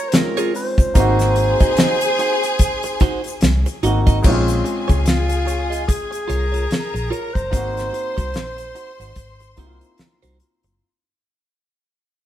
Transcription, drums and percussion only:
0.12 snare, closed hi-hat, shaker
0.37 closed hi-hat, shaker
0.55 open hi-hat, shaker
0.78 kick, closed hi-hat, shaker
0.95 kick, closed hi-hat, shaker
1.19 snare, closed hi-hat, shaker
1.36 closed hi-hat
1.60 kick, closed hi-hat, shaker
1.77 snare, closed hi-hat, shaker
2.01 closed hi-hat, shaker
2.19 closed hi-hat
2.43 closed hi-hat, shaker
2.59 kick, closed hi-hat, shaker
2.83 closed hi-hat, shaker
3.00 kick, closed hi-hat
3.24 closed hi-hat, shaker
3.41 snare, closed hi-hat, shaker
3.66 closed hi-hat, shaker
3.83 closed hi-hat, shaker
4.07 kick, closed hi-hat, shaker
4.24 kick, crash, shaker
4.48 closed hi-hat, shaker
4.66 closed hi-hat
4.89 kick, closed hi-hat, shaker
5.06 snare, closed hi-hat, shaker
5.29 closed hi-hat, shaker
5.48 closed hi-hat, shaker
5.72 closed hi-hat, shaker
5.89 kick, closed hi-hat, shaker
6.12 closed hi-hat, shaker
6.30 closed hi-hat
6.54 closed hi-hat, shaker
6.71 snare, closed hi-hat, shaker
6.96 closed hi-hat, shaker
7.13 closed hi-hat
7.35 kick, closed hi-hat, shaker
7.53 kick, closed hi-hat, shaker
7.77 snare, closed hi-hat, shaker
7.94 closed hi-hat
8.18 kick, closed hi-hat, shaker
8.34 snare, closed hi-hat, shaker
8.58 closed hi-hat, shaker
8.75 closed hi-hat, shaker
9.00 closed hi-hat, shaker
9.15 kick, closed hi-hat, shaker
9.40 closed hi-hat, shaker
9.57 kick, closed hi-hat
9.81 closed hi-hat, shaker
9.98 snare, closed hi-hat, shaker
10.23 closed hi-hat, shaker
10.40 closed hi-hat
10.63 closed hi-hat, shaker

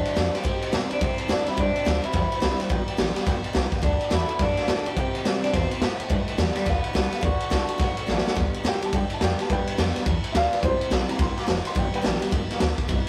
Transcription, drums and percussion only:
0.05 ride
0.17 snare, ride
0.35 snare, ride
0.45 kick, ride
0.62 ride
0.73 snare, ride
0.91 ride
1.01 kick, ride
1.18 ride
1.29 snare, ride
1.47 snare, ride
1.58 kick, ride
1.76 ride
1.86 snare, ride
2.04 ride
2.13 kick, snare, ride
2.32 ride
2.42 snare, ride
2.60 snare, ride
2.70 kick, ride
2.88 ride
2.98 snare, ride
3.16 snare, ride
3.27 kick, snare, ride
3.44 ride
3.55 snare, ride
3.72 kick, snare, ride
3.83 kick, ride
4.01 ride
4.11 snare, ride
4.29 ride
4.39 kick, snare, ride
4.57 snare, ride
4.68 snare, ride
4.86 ride
4.97 kick, ride
5.15 ride
5.25 snare, ride
5.44 snare, ride
5.54 kick, snare, ride
5.71 ride
5.82 snare, ride
6.00 ride
6.10 kick, ride
6.28 ride
6.38 snare, ride
6.56 snare, ride
6.66 kick, snare, ride
6.84 ride
6.95 snare, ride
7.12 snare, ride
7.23 kick, ride
7.41 ride
7.51 snare, ride
7.69 ride
7.80 kick, snare, ride
7.97 ride
8.08 snare
8.18 snare
8.27 snare
8.36 kick, ride
8.54 ride
8.65 snare, ride
8.82 ride
8.93 kick, ride
9.10 ride
9.21 snare, ride
9.39 snare, ride
9.50 kick, ride
9.67 ride
9.78 snare, ride
9.96 snare, ride
10.06 kick, ride
10.24 ride
10.35 snare, ride
10.53 snare, ride
10.63 kick, ride
10.81 ride
10.91 snare, ride
11.09 snare, ride
11.19 kick, snare, ride
11.37 snare, ride
11.48 snare, ride
11.65 snare, ride
11.76 kick, ride
11.94 ride
12.04 snare, ride
12.22 snare, ride
12.32 kick, ride
12.51 snare, ride
12.60 snare, ride
12.78 kick, snare, ride
12.89 kick, ride

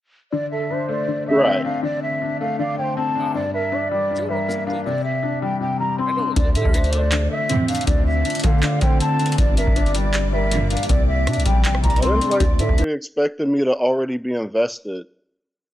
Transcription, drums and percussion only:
6.36 kick, closed hi-hat
6.55 closed hi-hat
6.65 kick
6.74 closed hi-hat
6.84 closed hi-hat
6.93 closed hi-hat
7.12 clap, closed hi-hat
7.49 closed hi-hat
7.68 closed hi-hat
7.75 closed hi-hat
7.81 closed hi-hat
7.87 kick, closed hi-hat
8.25 closed hi-hat
8.30 closed hi-hat
8.35 closed hi-hat
8.39 closed hi-hat
8.44 kick, closed hi-hat
8.63 clap, closed hi-hat
8.81 kick, closed hi-hat
9.00 closed hi-hat
9.19 closed hi-hat
9.26 closed hi-hat
9.32 closed hi-hat
9.38 kick, closed hi-hat
9.57 closed hi-hat
9.67 kick
9.76 closed hi-hat
9.86 closed hi-hat
9.95 closed hi-hat
10.14 clap, closed hi-hat
10.51 closed hi-hat
10.70 closed hi-hat
10.77 closed hi-hat
10.83 closed hi-hat
10.89 kick, closed hi-hat
11.27 cross-stick, closed hi-hat
11.33 closed hi-hat
11.40 closed hi-hat
11.46 kick, closed hi-hat
11.65 clap, closed hi-hat
11.75 cross-stick
11.84 kick, closed hi-hat
11.90 closed hi-hat
11.96 closed hi-hat
12.02 closed hi-hat
12.21 closed hi-hat
12.31 closed hi-hat
12.40 kick, closed hi-hat
12.59 closed hi-hat
12.69 kick
12.78 closed hi-hat

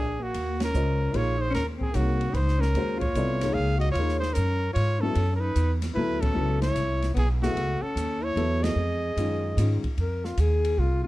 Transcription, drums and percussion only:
0.34 ride
0.60 snare, ride
0.74 hi-hat pedal
1.14 ride
1.54 snare, ride
1.81 kick
1.94 hi-hat pedal, ride
2.21 ride
2.34 ride
2.48 snare
2.62 snare
2.75 ride
3.01 kick, ride
3.15 hi-hat pedal, ride
3.41 snare, ride
3.81 ride
3.95 ride
4.09 snare
4.22 snare
4.35 hi-hat pedal, ride
4.76 ride
5.15 ride
5.56 hi-hat pedal, ride
5.82 snare, ride
6.23 kick, ride
6.62 snare, ride
6.76 hi-hat pedal, ride
7.02 snare, ride
7.17 ride
7.43 snare
7.57 ride
7.97 hi-hat pedal, ride
8.37 ride
8.64 snare, ride
9.17 hi-hat pedal, ride
9.58 hi-hat pedal, ride
9.84 kick, ride
9.98 ride
10.25 snare
10.38 hi-hat pedal, ride
10.65 ride

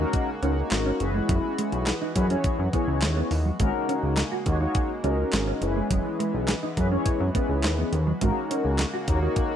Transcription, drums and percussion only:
0.13 kick, closed hi-hat
0.43 closed hi-hat
0.71 snare, clap, closed hi-hat
1.00 closed hi-hat
1.29 kick, closed hi-hat
1.58 closed hi-hat
1.72 closed hi-hat
1.86 snare, clap, closed hi-hat
2.16 kick, closed hi-hat
2.30 closed hi-hat
2.44 kick, closed hi-hat
2.73 kick, closed hi-hat
3.02 snare, clap, closed hi-hat
3.31 open hi-hat
3.60 kick, closed hi-hat
3.89 closed hi-hat
4.17 snare, clap, closed hi-hat
4.46 kick, closed hi-hat
4.75 kick, closed hi-hat
5.04 closed hi-hat
5.33 snare, clap, closed hi-hat
5.62 closed hi-hat
5.91 kick, closed hi-hat
6.20 closed hi-hat
6.48 snare, clap, closed hi-hat
6.77 kick, closed hi-hat
7.06 kick, closed hi-hat
7.35 kick, closed hi-hat
7.63 snare, clap, closed hi-hat
7.93 closed hi-hat
8.21 kick, closed hi-hat
8.51 closed hi-hat
8.78 snare, clap, closed hi-hat
9.08 kick, closed hi-hat
9.36 kick, closed hi-hat

